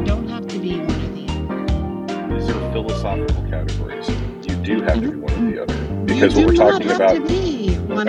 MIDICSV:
0, 0, Header, 1, 8, 480
1, 0, Start_track
1, 0, Key_signature, -2, "minor"
1, 0, Tempo, 800000
1, 52, Time_signature, 4, 2, 24, 8
1, 4802, End_track
2, 0, Start_track
2, 0, Title_t, "Clean electric guitar"
2, 0, Program_c, 0, 27
2, 415, Note_on_c, 0, 58, 78
2, 421, Note_on_c, 0, 63, 66
2, 421, Note_on_c, 0, 67, 89
2, 530, Note_off_c, 0, 58, 0
2, 531, Note_off_c, 0, 63, 0
2, 532, Note_off_c, 0, 67, 0
2, 773, Note_on_c, 0, 82, 70
2, 898, Note_on_c, 0, 58, 76
2, 902, Note_on_c, 0, 63, 64
2, 903, Note_on_c, 0, 67, 86
2, 995, Note_off_c, 0, 82, 0
2, 1010, Note_on_c, 0, 79, 75
2, 1011, Note_off_c, 0, 58, 0
2, 1011, Note_off_c, 0, 63, 0
2, 1013, Note_off_c, 0, 67, 0
2, 1234, Note_off_c, 0, 79, 0
2, 1249, Note_on_c, 0, 77, 74
2, 1251, Note_on_c, 0, 63, 78
2, 1252, Note_on_c, 0, 67, 96
2, 1253, Note_on_c, 0, 58, 72
2, 1379, Note_off_c, 0, 58, 0
2, 1380, Note_off_c, 0, 63, 0
2, 1380, Note_off_c, 0, 67, 0
2, 1474, Note_off_c, 0, 77, 0
2, 1490, Note_on_c, 0, 75, 74
2, 1714, Note_off_c, 0, 75, 0
2, 1734, Note_on_c, 0, 74, 68
2, 1858, Note_on_c, 0, 58, 73
2, 1862, Note_on_c, 0, 69, 85
2, 1863, Note_on_c, 0, 63, 65
2, 1955, Note_off_c, 0, 74, 0
2, 1971, Note_off_c, 0, 58, 0
2, 1972, Note_off_c, 0, 63, 0
2, 1972, Note_off_c, 0, 69, 0
2, 2337, Note_on_c, 0, 58, 76
2, 2341, Note_on_c, 0, 69, 87
2, 2342, Note_on_c, 0, 65, 65
2, 2450, Note_off_c, 0, 58, 0
2, 2451, Note_off_c, 0, 65, 0
2, 2452, Note_off_c, 0, 69, 0
2, 2817, Note_on_c, 0, 58, 80
2, 2821, Note_on_c, 0, 65, 68
2, 2822, Note_on_c, 0, 69, 87
2, 2930, Note_off_c, 0, 58, 0
2, 2931, Note_off_c, 0, 65, 0
2, 2932, Note_off_c, 0, 69, 0
2, 3168, Note_on_c, 0, 58, 88
2, 3172, Note_on_c, 0, 65, 74
2, 3173, Note_on_c, 0, 69, 93
2, 3299, Note_off_c, 0, 58, 0
2, 3300, Note_off_c, 0, 65, 0
2, 3301, Note_off_c, 0, 69, 0
2, 3778, Note_on_c, 0, 58, 74
2, 3782, Note_on_c, 0, 65, 60
2, 3783, Note_on_c, 0, 67, 82
2, 3891, Note_off_c, 0, 58, 0
2, 3892, Note_off_c, 0, 65, 0
2, 3893, Note_off_c, 0, 67, 0
2, 4259, Note_on_c, 0, 58, 81
2, 4263, Note_on_c, 0, 65, 59
2, 4263, Note_on_c, 0, 69, 86
2, 4371, Note_off_c, 0, 58, 0
2, 4372, Note_off_c, 0, 65, 0
2, 4373, Note_off_c, 0, 69, 0
2, 4739, Note_on_c, 0, 58, 74
2, 4744, Note_on_c, 0, 65, 60
2, 4744, Note_on_c, 0, 69, 88
2, 4802, Note_off_c, 0, 58, 0
2, 4802, Note_off_c, 0, 65, 0
2, 4802, Note_off_c, 0, 69, 0
2, 4802, End_track
3, 0, Start_track
3, 0, Title_t, "Ambient pad"
3, 0, Program_c, 1, 92
3, 0, Note_on_c, 1, 53, 82
3, 0, Note_on_c, 1, 58, 74
3, 0, Note_on_c, 1, 63, 72
3, 0, Note_on_c, 1, 67, 89
3, 1949, Note_off_c, 1, 63, 0
3, 1975, Note_on_c, 1, 69, 74
3, 4802, Note_off_c, 1, 53, 0
3, 4802, Note_off_c, 1, 58, 0
3, 4802, Note_off_c, 1, 67, 0
3, 4802, Note_off_c, 1, 69, 0
3, 4802, End_track
4, 0, Start_track
4, 0, Title_t, "Synth keys"
4, 0, Program_c, 2, 88
4, 0, Note_on_c, 2, 55, 84
4, 0, Note_on_c, 2, 60, 77
4, 0, Note_on_c, 2, 63, 77
4, 0, Note_on_c, 2, 65, 76
4, 0, Note_on_c, 2, 70, 91
4, 863, Note_off_c, 2, 55, 0
4, 866, Note_off_c, 2, 60, 0
4, 868, Note_off_c, 2, 63, 0
4, 870, Note_off_c, 2, 65, 0
4, 873, Note_off_c, 2, 70, 0
4, 893, Note_on_c, 2, 55, 83
4, 895, Note_on_c, 2, 60, 76
4, 897, Note_on_c, 2, 63, 77
4, 900, Note_on_c, 2, 65, 76
4, 903, Note_on_c, 2, 74, 93
4, 1346, Note_off_c, 2, 55, 0
4, 1347, Note_off_c, 2, 60, 0
4, 1348, Note_off_c, 2, 63, 0
4, 1349, Note_off_c, 2, 65, 0
4, 1351, Note_off_c, 2, 74, 0
4, 1374, Note_on_c, 2, 55, 74
4, 1377, Note_on_c, 2, 60, 71
4, 1378, Note_on_c, 2, 63, 70
4, 1381, Note_on_c, 2, 65, 70
4, 1384, Note_on_c, 2, 70, 86
4, 1588, Note_off_c, 2, 55, 0
4, 1589, Note_off_c, 2, 60, 0
4, 1590, Note_off_c, 2, 63, 0
4, 1592, Note_off_c, 2, 65, 0
4, 1593, Note_off_c, 2, 70, 0
4, 2814, Note_on_c, 2, 55, 89
4, 2816, Note_on_c, 2, 58, 81
4, 2818, Note_on_c, 2, 62, 79
4, 2820, Note_on_c, 2, 65, 79
4, 2823, Note_on_c, 2, 69, 97
4, 2942, Note_off_c, 2, 55, 0
4, 2943, Note_off_c, 2, 58, 0
4, 2944, Note_off_c, 2, 62, 0
4, 2946, Note_off_c, 2, 65, 0
4, 2947, Note_off_c, 2, 69, 0
4, 3642, Note_on_c, 2, 55, 84
4, 3648, Note_on_c, 2, 58, 77
4, 3653, Note_on_c, 2, 62, 78
4, 3657, Note_on_c, 2, 65, 77
4, 3661, Note_on_c, 2, 69, 94
4, 4705, Note_off_c, 2, 55, 0
4, 4708, Note_off_c, 2, 58, 0
4, 4710, Note_off_c, 2, 62, 0
4, 4712, Note_off_c, 2, 65, 0
4, 4714, Note_off_c, 2, 69, 0
4, 4735, Note_on_c, 2, 55, 83
4, 4738, Note_on_c, 2, 58, 77
4, 4741, Note_on_c, 2, 62, 76
4, 4743, Note_on_c, 2, 65, 77
4, 4744, Note_on_c, 2, 72, 92
4, 4802, Note_off_c, 2, 55, 0
4, 4802, Note_off_c, 2, 58, 0
4, 4802, Note_off_c, 2, 62, 0
4, 4802, Note_off_c, 2, 65, 0
4, 4802, Note_off_c, 2, 72, 0
4, 4802, End_track
5, 0, Start_track
5, 0, Title_t, "Fingered electric bass"
5, 0, Program_c, 3, 33
5, 529, Note_on_c, 3, 29, 93
5, 627, Note_off_c, 3, 29, 0
5, 769, Note_on_c, 3, 39, 101
5, 866, Note_off_c, 3, 39, 0
5, 1011, Note_on_c, 3, 39, 81
5, 1107, Note_off_c, 3, 39, 0
5, 1379, Note_on_c, 3, 29, 84
5, 1487, Note_on_c, 3, 36, 92
5, 1496, Note_off_c, 3, 29, 0
5, 1673, Note_off_c, 3, 36, 0
5, 1728, Note_on_c, 3, 34, 89
5, 1826, Note_off_c, 3, 34, 0
5, 1858, Note_on_c, 3, 29, 90
5, 1942, Note_off_c, 3, 29, 0
5, 1974, Note_on_c, 3, 31, 97
5, 2289, Note_off_c, 3, 31, 0
5, 2451, Note_on_c, 3, 31, 95
5, 2547, Note_off_c, 3, 31, 0
5, 2690, Note_on_c, 3, 41, 100
5, 2787, Note_off_c, 3, 41, 0
5, 3409, Note_on_c, 3, 38, 89
5, 3506, Note_off_c, 3, 38, 0
5, 3539, Note_on_c, 3, 43, 88
5, 3623, Note_off_c, 3, 43, 0
5, 3650, Note_on_c, 3, 43, 90
5, 3747, Note_off_c, 3, 43, 0
5, 3780, Note_on_c, 3, 31, 100
5, 3863, Note_off_c, 3, 31, 0
5, 4372, Note_on_c, 3, 31, 96
5, 4468, Note_off_c, 3, 31, 0
5, 4608, Note_on_c, 3, 41, 98
5, 4706, Note_off_c, 3, 41, 0
5, 4802, End_track
6, 0, Start_track
6, 0, Title_t, "Muted clean electric guitar strokes"
6, 289, Note_on_c, 9, 29, 84
6, 349, Note_off_c, 9, 29, 0
6, 769, Note_on_c, 9, 29, 84
6, 829, Note_off_c, 9, 29, 0
6, 1730, Note_on_c, 9, 29, 85
6, 1790, Note_off_c, 9, 29, 0
6, 2210, Note_on_c, 9, 29, 86
6, 2270, Note_off_c, 9, 29, 0
6, 2690, Note_on_c, 9, 29, 85
6, 2750, Note_off_c, 9, 29, 0
6, 3651, Note_on_c, 9, 29, 86
6, 3711, Note_off_c, 9, 29, 0
6, 4131, Note_on_c, 9, 29, 83
6, 4191, Note_off_c, 9, 29, 0
6, 4611, Note_on_c, 9, 29, 83
6, 4671, Note_off_c, 9, 29, 0
6, 4802, End_track
7, 0, Start_track
7, 0, Title_t, "Muted fingered electric bass strokes"
7, 419, Note_on_c, 9, 29, 42
7, 479, Note_off_c, 9, 29, 0
7, 3298, Note_on_c, 9, 29, 42
7, 3358, Note_off_c, 9, 29, 0
7, 4261, Note_on_c, 9, 29, 42
7, 4321, Note_off_c, 9, 29, 0
7, 4802, End_track
8, 0, Start_track
8, 0, Title_t, "Drums"
8, 48, Note_on_c, 9, 42, 83
8, 52, Note_on_c, 9, 36, 105
8, 108, Note_off_c, 9, 42, 0
8, 112, Note_off_c, 9, 36, 0
8, 296, Note_on_c, 9, 42, 78
8, 356, Note_off_c, 9, 42, 0
8, 534, Note_on_c, 9, 38, 126
8, 535, Note_on_c, 9, 42, 89
8, 594, Note_off_c, 9, 38, 0
8, 595, Note_off_c, 9, 42, 0
8, 769, Note_on_c, 9, 42, 76
8, 829, Note_off_c, 9, 42, 0
8, 1010, Note_on_c, 9, 42, 82
8, 1011, Note_on_c, 9, 36, 112
8, 1070, Note_off_c, 9, 42, 0
8, 1071, Note_off_c, 9, 36, 0
8, 1251, Note_on_c, 9, 42, 71
8, 1311, Note_off_c, 9, 42, 0
8, 1490, Note_on_c, 9, 42, 91
8, 1491, Note_on_c, 9, 38, 106
8, 1550, Note_off_c, 9, 42, 0
8, 1551, Note_off_c, 9, 38, 0
8, 1732, Note_on_c, 9, 42, 79
8, 1792, Note_off_c, 9, 42, 0
8, 1970, Note_on_c, 9, 42, 77
8, 1974, Note_on_c, 9, 36, 117
8, 2030, Note_off_c, 9, 42, 0
8, 2034, Note_off_c, 9, 36, 0
8, 2211, Note_on_c, 9, 42, 77
8, 2271, Note_off_c, 9, 42, 0
8, 2450, Note_on_c, 9, 38, 121
8, 2451, Note_on_c, 9, 42, 86
8, 2510, Note_off_c, 9, 38, 0
8, 2511, Note_off_c, 9, 42, 0
8, 2693, Note_on_c, 9, 42, 72
8, 2753, Note_off_c, 9, 42, 0
8, 2932, Note_on_c, 9, 36, 111
8, 2934, Note_on_c, 9, 42, 88
8, 2992, Note_off_c, 9, 36, 0
8, 2994, Note_off_c, 9, 42, 0
8, 3169, Note_on_c, 9, 36, 65
8, 3171, Note_on_c, 9, 42, 74
8, 3229, Note_off_c, 9, 36, 0
8, 3231, Note_off_c, 9, 42, 0
8, 3412, Note_on_c, 9, 38, 108
8, 3412, Note_on_c, 9, 42, 88
8, 3472, Note_off_c, 9, 38, 0
8, 3472, Note_off_c, 9, 42, 0
8, 3651, Note_on_c, 9, 42, 79
8, 3711, Note_off_c, 9, 42, 0
8, 3889, Note_on_c, 9, 36, 123
8, 3892, Note_on_c, 9, 42, 90
8, 3949, Note_off_c, 9, 36, 0
8, 3952, Note_off_c, 9, 42, 0
8, 4131, Note_on_c, 9, 42, 75
8, 4191, Note_off_c, 9, 42, 0
8, 4372, Note_on_c, 9, 42, 86
8, 4376, Note_on_c, 9, 38, 126
8, 4432, Note_off_c, 9, 42, 0
8, 4436, Note_off_c, 9, 38, 0
8, 4609, Note_on_c, 9, 36, 60
8, 4611, Note_on_c, 9, 42, 77
8, 4669, Note_off_c, 9, 36, 0
8, 4671, Note_off_c, 9, 42, 0
8, 4802, End_track
0, 0, End_of_file